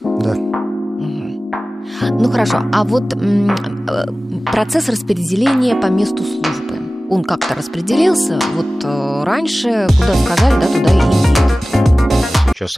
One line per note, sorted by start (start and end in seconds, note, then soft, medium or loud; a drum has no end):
0.04 1.99 G#3 medium
0.04 1.99 C4 medium
0.04 1.99 D#4 medium
0.04 2.00 F4 medium
0.54 clap medium
1.53 clap loud
2.01 5.67 A#2 medium
2.01 5.68 G#3 medium
2.01 5.68 C4 medium
2.01 5.68 C#4 medium
2.01 5.68 F4 medium
2.51 clap medium
3.50 clap medium
4.47 clap loud
5.47 clap medium
5.69 7.89 A#3 medium
5.69 7.89 C4 medium
5.69 7.89 D#4 medium
5.69 7.90 F#4 medium
6.45 clap medium
7.42 clap loud
7.91 9.85 G#3 medium
7.91 9.86 C4 medium
7.91 9.86 D#4 medium
7.91 9.86 F4 medium
8.41 clap loud
9.89 10.04 A#1 loud
9.89 kick loud
9.89 closed hi-hat medium
9.89 crash loud
10.02 10.08 A#3 medium
10.02 closed hi-hat medium
10.13 10.21 A#1 loud
10.13 10.23 G#3 medium
10.13 10.23 C4 medium
10.13 10.23 C#4 medium
10.13 10.23 F4 medium
10.13 open hi-hat loud
10.26 10.30 A#3 medium
10.38 kick loud
10.38 clap loud
10.38 closed hi-hat medium
10.50 10.84 G#3 medium
10.50 10.57 A#3 medium
10.50 10.84 C4 medium
10.50 10.85 C#4 medium
10.50 10.85 F4 medium
10.50 closed hi-hat medium
10.62 open hi-hat medium
10.75 10.81 F4 medium
10.75 closed hi-hat medium
10.87 10.95 A#1 medium
10.87 11.33 G#3 medium
10.87 11.34 C4 medium
10.87 11.34 C#4 medium
10.87 11.34 F4 loud
10.87 kick loud
10.87 cross-stick medium
10.87 closed hi-hat loud
11.00 11.08 A#2 medium
11.00 11.03 A#4 medium
11.00 cross-stick medium
11.12 11.20 G#2 loud
11.12 open hi-hat loud
11.24 11.30 A#4 medium
11.24 kick medium
11.24 closed hi-hat medium
11.36 11.46 G#3 medium
11.36 11.46 C4 medium
11.36 11.46 C#4 medium
11.36 11.46 F4 loud
11.36 kick loud
11.36 clap loud
11.36 closed hi-hat medium
11.49 11.55 A#3 medium
11.49 closed hi-hat medium
11.62 muted fingered electric bass stroke soft
11.62 open hi-hat medium
11.73 11.82 G#2 loud
11.73 12.07 G#3 medium
11.73 12.07 C4 medium
11.73 12.08 C#4 medium
11.73 11.80 F4 medium
11.73 12.08 F4 medium
11.73 closed hi-hat medium
11.86 12.01 A#1 loud
11.86 kick loud
11.86 closed hi-hat medium
11.98 12.04 A#3 medium
11.98 closed hi-hat medium
12.10 12.19 A#1 loud
12.10 12.19 G#3 medium
12.10 12.20 C4 medium
12.10 12.20 C#4 medium
12.10 12.20 F4 medium
12.10 open hi-hat loud
12.23 12.27 A#3 medium
12.35 kick loud
12.35 clap loud
12.35 closed hi-hat medium
12.47 12.53 G#3 medium
12.47 12.53 A#3 medium
12.47 12.53 C4 medium
12.47 12.53 C#4 medium
12.47 12.53 F4 medium
12.47 closed hi-hat medium